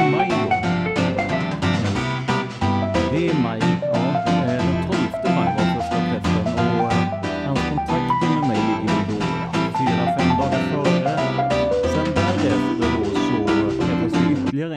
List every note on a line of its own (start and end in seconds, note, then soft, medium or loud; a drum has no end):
0.00 0.28 B1 medium
0.00 0.18 D3 medium
0.00 0.13 A3 medium
0.00 0.18 A3 medium
0.00 0.13 C4 medium
0.00 0.19 C4 medium
0.00 0.13 D4 medium
0.00 0.14 F#4 medium
0.00 0.19 F#4 medium
0.00 0.14 A4 medium
0.00 0.19 A4 medium
0.00 0.19 F#5 loud
0.19 0.30 G5 loud
0.29 0.61 A1 loud
0.29 0.41 D3 medium
0.29 0.42 A3 medium
0.29 0.41 C4 medium
0.29 0.42 F#4 medium
0.29 0.42 A4 medium
0.29 0.51 E5 loud
0.29 snare medium
0.29 hi-hat pedal medium
0.51 0.65 F#5 loud
0.51 snare soft
0.62 0.95 G1 medium
0.62 0.84 C3 medium
0.62 0.85 F3 medium
0.62 0.85 C4 medium
0.62 0.85 D4 medium
0.62 0.85 G4 medium
0.62 0.85 F5 loud
0.62 brush sweep soft
0.62 snare medium
0.86 0.96 A4 medium
0.96 1.28 G1 loud
0.96 1.07 C3 medium
0.96 1.07 F3 medium
0.96 1.08 C4 medium
0.96 1.08 D4 medium
0.96 1.08 G4 medium
0.96 1.18 C5 medium
0.96 snare medium
0.96 hi-hat pedal medium
1.16 1.59 G3 medium
1.16 1.59 C4 medium
1.16 1.59 D4 medium
1.16 1.59 F4 medium
1.16 1.60 G4 medium
1.16 1.29 F5 loud
1.16 snare soft
1.29 1.61 D2 medium
1.29 1.50 C3 medium
1.29 1.50 F3 medium
1.29 1.51 C4 medium
1.29 1.51 D4 medium
1.29 1.51 G4 medium
1.29 mid tom medium
1.33 1.44 E5 loud
1.40 mid tom medium
1.51 mid tom medium
1.62 1.94 G2 loud
1.62 1.73 C3 medium
1.62 1.74 F3 medium
1.62 1.74 C4 medium
1.62 1.74 D4 medium
1.62 1.74 G4 medium
1.62 hi-hat pedal medium
1.62 mid tom medium
1.73 snare medium
1.84 snare loud
1.95 2.16 C3 medium
1.95 2.27 C3 medium
1.95 2.17 G3 medium
1.95 2.17 B3 medium
1.95 2.17 E4 medium
1.95 2.17 G4 medium
1.95 brush sweep medium
1.95 kick medium
1.95 snare medium
1.95 crash medium
2.28 2.60 B2 medium
2.28 2.40 C3 medium
2.28 2.40 G3 medium
2.28 2.40 B3 medium
2.28 2.40 E4 medium
2.28 2.40 G4 medium
2.28 snare medium
2.28 hi-hat pedal medium
2.50 snare soft
2.61 2.93 G2 medium
2.61 2.83 C3 medium
2.61 2.83 G3 medium
2.61 2.83 B3 medium
2.61 2.83 E4 medium
2.61 2.83 G4 medium
2.61 2.82 G5 medium
2.61 brush sweep medium
2.61 snare soft
2.82 2.94 E5 medium
2.94 3.26 E2 loud
2.94 3.06 C3 medium
2.94 3.06 G3 medium
2.94 3.06 B3 medium
2.94 3.06 E4 medium
2.94 3.06 G4 medium
2.94 3.15 C5 medium
2.94 snare medium
2.94 hi-hat pedal medium
3.15 3.27 G4 medium
3.15 snare soft
3.27 3.47 D2 medium
3.27 3.49 D3 medium
3.27 3.49 F3 medium
3.27 3.49 C4 medium
3.27 3.49 D4 medium
3.27 3.41 F4 medium
3.27 3.50 A4 medium
3.27 brush sweep medium
3.27 snare soft
3.48 muted upright bass stroke soft
3.60 3.80 C2 loud
3.60 3.72 D3 medium
3.60 3.72 F3 medium
3.60 3.72 C4 medium
3.60 3.72 D4 medium
3.60 3.73 A4 medium
3.60 snare medium
3.60 hi-hat pedal medium
3.82 3.93 D5 medium
3.92 4.25 A1 medium
3.92 4.15 D3 medium
3.92 4.15 F3 medium
3.92 4.15 C4 medium
3.92 4.15 D4 medium
3.92 4.15 A4 medium
3.92 4.14 E5 medium
3.92 brush sweep medium
3.92 snare soft
4.15 4.45 F5 loud
4.25 4.58 G1 loud
4.25 4.38 D3 medium
4.25 4.38 F3 medium
4.25 4.38 C4 medium
4.25 4.38 D4 medium
4.25 4.38 A4 medium
4.25 snare medium
4.25 hi-hat pedal medium
4.47 4.78 E5 medium
4.47 snare soft
4.58 4.91 F1 medium
4.58 4.81 F3 medium
4.58 4.81 C4 medium
4.58 4.81 E4 medium
4.58 4.81 A4 medium
4.58 brush sweep medium
4.58 snare medium
4.92 5.24 A1 medium
4.92 5.04 F3 medium
4.92 5.04 C4 medium
4.92 5.04 E4 medium
4.92 5.04 A4 medium
4.92 snare medium
4.92 hi-hat pedal medium
5.14 5.25 E5 medium
5.25 5.57 C2 medium
5.25 5.47 F3 medium
5.25 5.47 C4 medium
5.25 5.47 E4 medium
5.25 5.47 A4 medium
5.25 5.47 F5 medium
5.25 brush sweep soft
5.25 snare medium
5.47 5.77 G5 loud
5.58 5.90 E2 loud
5.58 5.69 F3 medium
5.58 5.70 C4 medium
5.58 5.70 E4 medium
5.58 5.70 A4 medium
5.58 snare medium
5.58 hi-hat pedal medium
5.79 6.10 F5 medium
5.79 snare soft
5.91 6.23 G2 loud
5.91 6.12 D3 medium
5.91 6.13 F3 medium
5.91 6.13 B3 medium
5.91 6.13 D4 medium
5.91 6.13 G4 medium
5.91 brush sweep medium
5.91 snare medium
6.23 6.56 F2 medium
6.23 6.36 D3 medium
6.23 6.36 F3 medium
6.23 6.36 B3 medium
6.23 6.36 D4 medium
6.23 6.36 G4 medium
6.23 snare medium
6.23 hi-hat pedal medium
6.45 6.57 E5 medium
6.45 snare soft
6.57 6.89 A2 medium
6.57 6.78 D3 medium
6.57 6.79 F3 medium
6.57 6.79 B3 medium
6.57 6.79 D4 medium
6.57 6.79 G4 medium
6.57 6.78 F5 medium
6.57 brush sweep soft
6.57 snare medium
6.79 7.09 G5 loud
6.89 7.22 G2 loud
6.89 7.01 D3 medium
6.89 7.02 F3 medium
6.89 7.02 B3 medium
6.89 7.02 D4 medium
6.89 7.02 G4 medium
6.89 snare medium
6.89 hi-hat pedal medium
7.12 7.42 E5 medium
7.21 7.54 E2 medium
7.21 7.44 E3 medium
7.21 8.14 G3 medium
7.21 8.14 B3 medium
7.21 7.45 B3 medium
7.21 8.14 D4 medium
7.21 7.45 D4 medium
7.21 8.14 E4 medium
7.21 8.15 G4 medium
7.21 7.45 G4 medium
7.21 brush sweep medium
7.21 snare medium
7.55 7.87 D2 loud
7.55 7.67 E3 medium
7.55 7.67 B3 medium
7.55 7.67 D4 medium
7.55 7.67 G4 medium
7.55 snare medium
7.55 hi-hat pedal medium
7.78 7.89 G5 medium
7.88 8.20 C2 medium
7.88 8.10 E3 medium
7.88 8.10 B3 medium
7.88 8.10 D4 medium
7.88 8.10 G4 medium
7.88 8.10 A5 medium
7.88 brush sweep medium
7.88 snare soft
8.10 8.41 B5 loud
8.21 8.53 B1 loud
8.21 8.33 E3 medium
8.21 8.33 B3 medium
8.21 8.33 D4 medium
8.21 8.33 G4 medium
8.21 snare medium
8.21 hi-hat pedal medium
8.42 8.73 G5 medium
8.42 snare soft
8.53 8.86 A1 medium
8.53 8.76 E3 medium
8.53 8.73 G3 medium
8.53 8.76 G3 medium
8.53 8.73 A3 medium
8.53 8.73 C4 medium
8.53 8.76 C4 medium
8.53 8.73 E4 medium
8.53 8.76 E4 medium
8.53 8.73 G4 medium
8.53 8.76 A4 medium
8.53 brush sweep medium
8.53 snare medium
8.87 9.19 G1 medium
8.87 8.99 E3 medium
8.87 8.99 G3 medium
8.87 8.99 C4 medium
8.87 8.99 E4 medium
8.87 8.99 A4 medium
8.87 snare medium
8.87 hi-hat pedal medium
9.08 snare soft
9.20 9.52 B1 medium
9.20 9.42 E3 medium
9.20 9.42 G3 medium
9.20 9.42 C4 medium
9.20 9.42 E4 medium
9.20 9.42 A4 medium
9.20 brush sweep medium
9.20 snare medium
9.53 9.73 A1 loud
9.53 9.65 E3 medium
9.53 9.65 G3 medium
9.53 9.65 C4 medium
9.53 9.65 E4 medium
9.53 9.65 A4 medium
9.53 snare medium
9.53 hi-hat pedal medium
9.74 9.86 A5 medium
9.74 snare soft
9.86 10.18 G1 medium
9.86 10.07 C3 medium
9.86 10.08 F3 medium
9.86 10.08 C4 medium
9.86 10.08 D4 medium
9.86 10.08 G4 medium
9.86 10.07 G5 loud
9.86 brush sweep medium
9.86 snare medium
10.07 10.18 F5 loud
10.18 10.50 F1 loud
10.18 10.30 C3 medium
10.18 10.30 F3 medium
10.18 10.30 C4 medium
10.18 10.30 D4 medium
10.18 10.31 G4 medium
10.18 10.30 G5 medium
10.18 snare medium
10.18 hi-hat pedal medium
10.30 10.41 A5 loud
10.39 10.81 G3 medium
10.39 10.81 C4 medium
10.39 10.82 D4 medium
10.39 10.82 F4 medium
10.39 10.82 G4 medium
10.39 10.52 F5 medium
10.39 snare soft
10.51 10.83 A1 medium
10.51 10.73 C3 medium
10.51 10.73 F3 medium
10.51 10.73 C4 medium
10.51 10.73 D4 medium
10.51 10.73 G4 medium
10.51 10.72 E5 medium
10.51 brush sweep medium
10.51 snare medium
10.73 10.84 G4 medium
10.84 11.16 B1 loud
10.84 10.96 C3 medium
10.84 10.96 F3 medium
10.84 10.96 C4 medium
10.84 10.96 D4 medium
10.84 10.96 G4 medium
10.84 11.05 C5 medium
10.84 snare medium
10.84 hi-hat pedal medium
11.06 11.17 F5 loud
11.06 snare soft
11.16 11.49 C2 medium
11.16 11.39 C3 medium
11.16 11.39 G3 medium
11.16 11.39 B3 medium
11.16 11.35 C4 medium
11.16 11.36 C#4 medium
11.16 11.36 D#4 medium
11.16 11.39 E4 medium
11.16 11.36 F4 medium
11.16 11.39 G4 medium
11.16 11.36 G#4 medium
11.16 11.38 E5 medium
11.16 brush sweep medium
11.16 snare medium
11.37 12.08 B3 medium
11.37 12.08 C4 medium
11.37 12.09 D4 medium
11.37 12.09 E4 medium
11.37 12.09 G4 medium
11.37 11.50 F5 loud
11.50 11.82 D2 loud
11.50 11.62 C3 medium
11.50 11.62 G3 medium
11.50 11.62 B3 medium
11.50 11.62 E4 medium
11.50 11.62 G4 medium
11.50 11.71 D5 medium
11.50 snare medium
11.50 hi-hat pedal medium
11.71 11.82 B4 medium
11.71 snare soft
11.82 12.15 E2 medium
11.82 12.04 C3 medium
11.82 12.05 G3 medium
11.82 12.05 B3 medium
11.82 12.05 E4 medium
11.82 12.05 G4 medium
11.82 12.40 C5 medium
11.82 high tom medium
11.94 high tom medium
12.05 high tom medium
12.16 12.48 G2 loud
12.16 12.27 C3 medium
12.16 12.27 G3 medium
12.16 12.27 B3 medium
12.16 12.28 E4 medium
12.16 12.28 G4 medium
12.16 snare medium
12.16 hi-hat pedal medium
12.27 snare medium
12.35 12.70 D4 medium
12.35 snare loud
12.48 12.68 C2 medium
12.48 12.70 C3 medium
12.48 12.71 G3 medium
12.48 13.40 B3 medium
12.48 12.71 B3 medium
12.48 13.40 C4 medium
12.48 13.40 D4 medium
12.48 13.40 E4 medium
12.48 12.71 E4 medium
12.48 13.41 G4 medium
12.48 12.71 G4 medium
12.48 brush sweep soft
12.48 kick medium
12.48 snare soft
12.48 crash medium
12.68 13.00 E4 medium
12.68 muted upright bass stroke soft
12.81 13.13 E2 medium
12.81 12.93 C3 medium
12.81 12.93 G3 medium
12.81 12.93 B3 medium
12.81 12.93 E4 medium
12.81 12.94 G4 medium
12.81 snare medium
12.81 hi-hat pedal medium
13.01 13.14 G4 medium
13.01 snare soft
13.13 13.46 D2 medium
13.13 13.36 C3 medium
13.13 13.36 G3 medium
13.13 13.37 B3 medium
13.13 13.35 D4 medium
13.13 13.37 E4 medium
13.13 13.37 G4 medium
13.13 brush sweep soft
13.13 snare soft
13.34 13.44 E4 medium
13.46 13.79 C2 loud
13.46 13.59 C3 medium
13.46 13.59 G3 medium
13.46 13.59 B3 medium
13.46 13.68 E4 medium
13.46 13.59 E4 medium
13.46 13.59 G4 medium
13.46 snare medium
13.46 hi-hat pedal medium
13.67 13.80 G4 medium
13.67 snare soft
13.79 14.12 F1 medium
13.79 14.02 D3 medium
13.79 13.99 F3 medium
13.79 14.02 F3 medium
13.79 13.99 A3 medium
13.79 13.99 C4 medium
13.79 14.02 C4 medium
13.79 13.99 D4 medium
13.79 14.02 D4 medium
13.79 14.02 F4 loud
13.79 14.00 F4 medium
13.79 14.02 A4 medium
13.79 brush sweep medium
13.79 snare soft
14.00 14.12 E4 medium
14.12 14.45 G1 medium
14.12 14.25 D3 medium
14.12 14.25 F3 medium
14.12 14.25 C4 medium
14.12 14.32 D4 medium
14.12 14.25 D4 medium
14.12 14.25 A4 medium
14.12 snare medium
14.12 hi-hat pedal medium
14.33 14.46 C4 medium
14.33 snare soft
14.45 14.51 A1 medium
14.45 14.51 D3 medium
14.45 14.51 F3 medium
14.45 14.51 C4 medium
14.45 14.51 D4 medium
14.45 14.51 A4 medium
14.45 brush sweep medium
14.45 snare soft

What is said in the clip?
maj då? L. Det är maj, ja. Eh, den 12 maj var första träffen och eh, hans kontakter med mig ligger väl då, ja, fyra, fem dagar före. Sen därefter då så träffas vi ytterligare